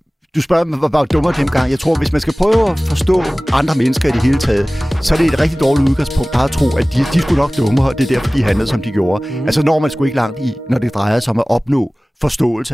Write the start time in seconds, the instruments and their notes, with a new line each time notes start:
1.10 wobble bass D#1, ambient pad D#4, kick, closed hi-hat
1.24 wobble bass D#1, closed hi-hat
1.34 closed hi-hat, open hi-hat
1.44 fm bass D#1, ambient pad A#4, closed hi-hat, high woodblock
1.57 kick, snare, closed hi-hat
1.71 snare, closed hi-hat
1.82 closed hi-hat, open hi-hat
1.95 fm bass D#1, closed hi-hat
2.06 kick, closed hi-hat
2.19 closed hi-hat
2.29 closed hi-hat, open hi-hat
2.43 closed hi-hat
2.53 wobble bass F#1, kick, snare, closed hi-hat, high woodblock
2.66 fm bass D#2, snare, closed hi-hat
2.77 closed hi-hat, open hi-hat
2.90 ambient pad D#5, closed hi-hat
3.01 kick, closed hi-hat
3.14 wobble bass D#1, snare, closed hi-hat
3.25 closed hi-hat, open hi-hat
3.38 closed hi-hat, high woodblock
3.48 kick, snare, closed hi-hat
3.62 snare, open hi-hat
3.72 closed hi-hat, open hi-hat
3.85 closed hi-hat
3.96 kick, closed hi-hat
4.09 wobble bass C#2, closed hi-hat
4.20 fm bass D#1, closed hi-hat, open hi-hat
4.33 fm bass D#1, snare, closed hi-hat
4.43 kick, snare, closed hi-hat, high woodblock
4.57 fm bass F#1, closed hi-hat
4.67 open hi-hat
4.81 fm bass D#1, closed hi-hat
4.91 wobble bass D#1, analog synth pad D#3 D#4 A#4, kick, closed hi-hat, tambourine
5.04 wobble bass D#1, closed hi-hat
5.14 closed hi-hat, open hi-hat, tambourine
5.28 fm bass D#1, closed hi-hat, tambourine, high woodblock
5.38 kick, snare, closed hi-hat, tambourine
5.52 snare, closed hi-hat
5.62 closed hi-hat, open hi-hat, tambourine
5.76 fm bass D#1, closed hi-hat, tambourine
5.87 kick, closed hi-hat, tambourine
6.00 closed hi-hat
6.10 closed hi-hat, open hi-hat, tambourine
6.23 closed hi-hat, tambourine
6.34 wobble bass F#1, kick, snare, closed hi-hat, tambourine, high woodblock
6.47 fm bass D#2, snare, closed hi-hat
6.58 closed hi-hat, open hi-hat, tambourine
6.70 closed hi-hat, tambourine
6.82 kick, closed hi-hat, tambourine
6.95 wobble bass D#1, snare, closed hi-hat
7.05 closed hi-hat, open hi-hat, tambourine
7.19 wobble bass D#1, closed hi-hat, tambourine, high woodblock
7.29 kick, snare, closed hi-hat, tambourine
7.43 snare, open hi-hat
7.53 closed hi-hat, open hi-hat, tambourine
7.66 closed hi-hat, tambourine
7.77 kick, closed hi-hat, tambourine
7.90 closed hi-hat
8.01 closed hi-hat, open hi-hat, tambourine
8.14 wobble bass D#1, snare, closed hi-hat, tambourine
8.24 kick, snare, closed hi-hat, tambourine, high woodblock
8.38 wobble bass D#1, closed hi-hat
8.48 wobble bass D#1, analog synth pad D#3 D#4 A#4, ambient pad D#4, kick, tambourine
8.56 ambient pad A#4, tambourine
8.88 ambient pad D#5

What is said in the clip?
du spørger mig, hvor var dummere dengang. Jeg tror, hvis man skal prøve at forstå andre mennesker i det hele taget, så er det et rigtig dårligt udgangspunkt bare at tro, at de, de skulle nok dummere, og det er derfor, de handlede, som de gjorde. Mm. Altså når man skulle ikke langt i, når det drejede sig om at opnå forståelse